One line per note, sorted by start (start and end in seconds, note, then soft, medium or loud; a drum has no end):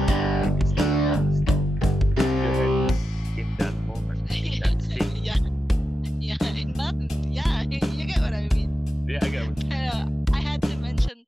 0.08 0.41 G1 medium
0.08 0.42 G2 medium
0.08 0.43 D3 loud
0.08 0.43 G3 loud
0.08 kick loud
0.08 closed hi-hat medium
0.43 0.77 G1 medium
0.43 0.71 G2 medium
0.43 0.72 D3 medium
0.43 closed hi-hat medium
0.61 kick medium
0.77 1.11 D2 loud
0.77 1.11 D3 medium
0.77 1.12 A3 loud
0.77 1.12 D4 loud
0.77 snare loud
0.77 closed hi-hat medium
1.12 1.46 G1 medium
1.12 1.40 G2 medium
1.12 1.41 D3 medium
1.12 closed hi-hat medium
1.47 1.81 G1 medium
1.47 1.76 G2 medium
1.47 1.76 D3 medium
1.47 kick loud
1.47 closed hi-hat medium
1.81 2.16 G1 medium
1.81 2.10 G2 medium
1.81 2.10 D3 medium
1.81 kick medium
1.81 snare soft
1.81 closed hi-hat medium
2.01 kick medium
2.17 2.84 C2 medium
2.17 2.87 C3 medium
2.17 2.87 G3 medium
2.17 2.87 C4 medium
2.17 snare loud
2.17 closed hi-hat medium
2.54 closed hi-hat medium
2.89 3.55 A1 medium
2.89 kick loud
2.89 crash medium
3.25 closed hi-hat medium
3.59 3.91 A1 medium
3.59 snare medium
3.59 closed hi-hat medium
3.95 4.26 A1 medium
3.95 closed hi-hat medium
4.30 4.62 A1 medium
4.30 closed hi-hat medium
4.65 4.97 A1 medium
4.65 kick medium
4.65 closed hi-hat medium
4.99 5.32 A1 medium
4.99 snare loud
4.99 closed hi-hat medium
5.35 5.67 C#2 medium
5.35 kick medium
5.35 closed hi-hat medium
5.70 6.36 D2 medium
5.70 kick medium
5.70 closed hi-hat medium
6.05 closed hi-hat medium
6.40 6.73 D2 medium
6.40 snare medium
6.40 closed hi-hat medium
6.75 7.07 D2 medium
6.75 closed hi-hat medium
7.10 7.43 D2 medium
7.10 closed hi-hat medium
7.45 7.78 D2 medium
7.45 kick medium
7.45 closed hi-hat medium
7.81 8.14 D2 medium
7.81 snare loud
7.81 closed hi-hat medium
8.16 8.48 D2 medium
8.16 kick medium
8.16 closed hi-hat medium
8.50 9.18 D2 medium
8.50 kick medium
8.50 closed hi-hat medium
8.87 closed hi-hat medium
9.21 9.54 D2 medium
9.21 snare medium
9.21 closed hi-hat medium
9.57 9.89 D2 medium
9.57 closed hi-hat soft
9.91 10.25 D2 medium
9.91 closed hi-hat medium
10.27 10.60 D2 medium
10.27 kick medium
10.27 closed hi-hat medium
10.62 10.99 D2 medium
10.62 snare medium
10.62 closed hi-hat medium
10.98 11.09 C2 medium
10.98 kick medium
10.98 closed hi-hat medium